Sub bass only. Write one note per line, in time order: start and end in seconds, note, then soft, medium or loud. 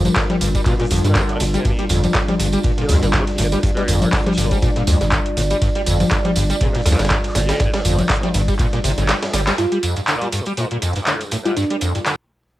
0.41 0.58 G1 loud
0.91 0.99 G1 medium
1.04 1.19 G2 medium
1.40 1.57 G1 medium
1.90 2.06 G1 loud
2.40 2.56 G1 loud
2.89 2.98 D2 medium
3.03 3.17 G1 medium
3.39 3.55 G1 medium
3.88 4.05 G1 loud
4.38 4.54 G1 loud
4.87 4.96 D2 medium
5.01 5.16 G1 medium
5.37 5.54 G1 medium
5.86 6.03 G1 loud
6.36 6.53 G1 loud
6.86 6.94 D2 medium
6.99 7.14 G1 medium
7.35 7.52 G1 loud
7.85 8.01 G1 loud
8.34 8.51 G1 loud
8.84 8.93 G1 medium
8.98 9.12 G1 loud
9.34 9.50 G1 medium